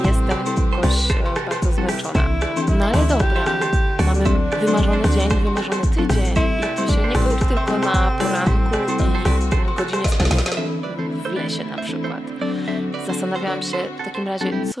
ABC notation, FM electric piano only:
X:1
M:4/4
L:1/16
Q:"Swing 16ths" 1/4=114
K:Ador
V:1 name="FM electric piano"
[G,CEA]2 z [G,CEA]3 [G,CEA]2 z4 z [G,CEA] z2 | [E,CDA]2 z [E,CDA] z2 [E,CDA]2 z2 [E,CDA]2 z2 [F,CDA]2 | [F,CDA]2 z [F,CDA]3 [F,CDA]2 z4 z [F,CDA] [G,CEA]2 | [G,CEA]2 z [G,CEA] z2 [G,CEA]2 z2 [G,CEA]2 z2 [G,CEA]2 |
[G,CEA]2 z [G,CEA]3 [G,CEA]2 z4 z [G,CEA] z2 | [E,CDA]2 z [E,CDA] z2 [E,CDA]2 z2 [E,CDA]2 z2 [F,CDA]2 | [F,CDA]2 z [F,CDA]3 [F,CDA]2 z4 z [F,CDA] [G,CEA]2 |]